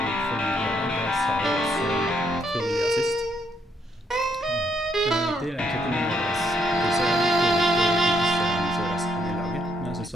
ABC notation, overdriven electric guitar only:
X:1
M:4/4
L:1/8
Q:"Swing" 1/4=119
K:Fmix
V:1 name="Overdriven electric guitar" clef=bass
[C,G,] [C,G,] [C,A,] [C,A,] [C,G,] [C,G,] [C,A,] [C,A,] | [F,,C,] z6 z | z6 [_G,,_D,] [G,,E,] | [F,A,EG]8- |
[F,A,EG]8 |]